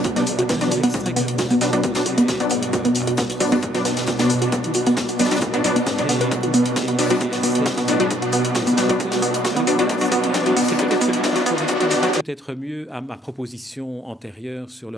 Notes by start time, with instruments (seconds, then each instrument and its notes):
Already playing: ambient pad B2
0.04 synth arpeggio sound F#4, kick, closed hi-hat
0.16 synth stab F#3 B3 D4, synth arpeggio sound B3, snare, closed hi-hat
0.26 closed hi-hat, open hi-hat
0.39 synth arpeggio sound F#4, closed hi-hat
0.49 synth arpeggio sound B3, kick, snare, closed hi-hat
0.61 synth stab F#3 B3 D4, snare, closed hi-hat
0.71 synth arpeggio sound F#4, closed hi-hat, open hi-hat
0.83 synth arpeggio sound B3, closed hi-hat
0.94 kick, closed hi-hat
1.06 synth arpeggio sound F#4, closed hi-hat
1.16 synth arpeggio sound B3, closed hi-hat, open hi-hat
1.28 closed hi-hat
1.38 synth arpeggio sound F#4, kick, snare, closed hi-hat
1.50 synth arpeggio sound B3, closed hi-hat, open hi-hat
1.61 synth stab F#3 B3 D4, snare, closed hi-hat, open hi-hat
1.73 synth stab F#3 B3 D4, synth arpeggio sound F#4, closed hi-hat
1.83 synth arpeggio sound B3, kick, closed hi-hat
1.95 synth stab F#3 B3 D4, snare, closed hi-hat
2.06 synth arpeggio sound F#4, open hi-hat
2.18 synth arpeggio sound B3, closed hi-hat
2.28 kick, snare, closed hi-hat
2.40 synth stab F#3 B3 D4, synth arpeggio sound F#4, closed hi-hat
2.50 synth arpeggio sound B3, closed hi-hat, open hi-hat
2.63 closed hi-hat
2.73 synth arpeggio sound F#4, kick, closed hi-hat
2.85 synth arpeggio sound B3, closed hi-hat
2.95 closed hi-hat, open hi-hat
3.07 synth arpeggio sound F#4, closed hi-hat
3.17 synth arpeggio sound B3, kick, snare, closed hi-hat
3.30 closed hi-hat
3.40 synth stab F#3 B3 D4, synth arpeggio sound F#4, open hi-hat
3.52 synth stab F#3 B3 D4, synth arpeggio sound B3, closed hi-hat
3.63 kick, closed hi-hat
3.74 synth stab F#3 B3 D4, synth arpeggio sound F#4, snare, closed hi-hat
3.85 synth arpeggio sound B3, snare, closed hi-hat, open hi-hat
3.97 snare, closed hi-hat
4.07 synth arpeggio sound F#4, kick, snare, closed hi-hat
4.19 synth stab F#3 B3 D4, synth arpeggio sound B3, snare, closed hi-hat
4.30 closed hi-hat, open hi-hat
4.42 synth arpeggio sound F#4, closed hi-hat
4.52 synth arpeggio sound B3, kick, closed hi-hat
4.64 closed hi-hat
4.74 synth arpeggio sound F#4, closed hi-hat, open hi-hat
4.87 synth arpeggio sound B3, closed hi-hat
4.97 kick, snare, closed hi-hat
5.08 synth arpeggio sound F#4, closed hi-hat, open hi-hat
5.19 synth stab F#3 B3 D4, synth arpeggio sound B3, snare, closed hi-hat, open hi-hat
5.25 snare, closed hi-hat
5.31 synth stab F#3 B3 D4, snare, closed hi-hat
5.36 snare, closed hi-hat
5.41 synth arpeggio sound F#4, kick, closed hi-hat
5.54 synth stab F#3 B3 D4, synth arpeggio sound B3, closed hi-hat
5.64 synth stab F#3 B3 D4, closed hi-hat, open hi-hat
5.76 synth arpeggio sound B3, closed hi-hat
5.86 synth arpeggio sound C#4, kick, snare, closed hi-hat
5.98 synth stab F#3 B3 D4, closed hi-hat
6.09 synth arpeggio sound B3, snare, closed hi-hat, open hi-hat
6.21 synth arpeggio sound B4, closed hi-hat
6.31 kick, closed hi-hat, riser
6.43 synth arpeggio sound F#4, closed hi-hat
6.54 synth arpeggio sound B3, closed hi-hat, open hi-hat
6.66 closed hi-hat
6.76 synth arpeggio sound F#4, kick, snare, closed hi-hat
6.88 synth arpeggio sound B3, closed hi-hat
6.99 synth stab F#3 B3 D4, open hi-hat
7.10 synth stab F#3 B3 D4, synth arpeggio sound F#4, closed hi-hat
7.21 kick, closed hi-hat
7.33 synth arpeggio sound F#4, snare, closed hi-hat
7.43 synth arpeggio sound B3, closed hi-hat, open hi-hat
7.55 closed hi-hat
7.66 synth arpeggio sound F#4, kick, snare, closed hi-hat
7.77 synth arpeggio sound B3, snare, closed hi-hat
7.88 synth stab F#3 B3 D4, closed hi-hat, open hi-hat
8.00 synth stab F#3 B3 D4, synth arpeggio sound F#4, closed hi-hat
8.10 kick, closed hi-hat
8.22 synth arpeggio sound F#4, closed hi-hat
8.32 synth arpeggio sound B3, closed hi-hat, open hi-hat
8.45 closed hi-hat
8.55 synth arpeggio sound F#4, kick, snare, closed hi-hat
8.67 synth arpeggio sound B3, closed hi-hat, open hi-hat
8.77 synth stab F#3 B3 D4, snare, closed hi-hat, open hi-hat
8.89 synth stab F#3 B3 D4, synth arpeggio sound F#4, closed hi-hat
9.00 kick, closed hi-hat
9.12 synth arpeggio sound F#4, snare, closed hi-hat
9.22 synth arpeggio sound B3, open hi-hat
9.34 closed hi-hat
9.45 synth arpeggio sound F#4, kick, snare, closed hi-hat
9.56 synth arpeggio sound B3, closed hi-hat
9.67 synth stab F#3 B3 D4, closed hi-hat, open hi-hat
9.79 synth stab F#3 B3 D4, synth arpeggio sound F#4, closed hi-hat
9.89 synth stab F#3 B3 D4, kick, closed hi-hat
10.01 synth stab F#3 B3 D4, synth arpeggio sound F#4, closed hi-hat
10.12 synth arpeggio sound B3, closed hi-hat, open hi-hat
10.24 closed hi-hat
10.34 synth stab F#3 B3 D4, kick, snare, closed hi-hat
10.46 synth stab F#3 B3 D4, synth arpeggio sound F#4, closed hi-hat
10.57 synth arpeggio sound B3, open hi-hat
10.68 closed hi-hat
10.79 synth stab F#3 B3 D4, kick, closed hi-hat
10.90 synth stab F#3 B3 D4, synth arpeggio sound F#4, snare, closed hi-hat
11.01 synth arpeggio sound B3, closed hi-hat, open hi-hat
11.13 closed hi-hat
11.24 synth stab F#3 B3 D4, kick, snare, closed hi-hat
11.36 synth stab F#3 B3 D4, synth arpeggio sound F#4, snare, closed hi-hat
11.46 synth arpeggio sound B3, closed hi-hat, open hi-hat
11.58 closed hi-hat
11.68 synth stab F#3 B3 D4, kick, closed hi-hat
11.80 synth stab F#3 B3 D4, synth arpeggio sound F#4, closed hi-hat
11.91 synth stab F#3 B3 D4, snare, closed hi-hat, open hi-hat
12.03 synth stab F#3 B3 D4, synth arpeggio sound F#4, closed hi-hat
12.13 synth stab F#3 B3 D4, kick, snare, closed hi-hat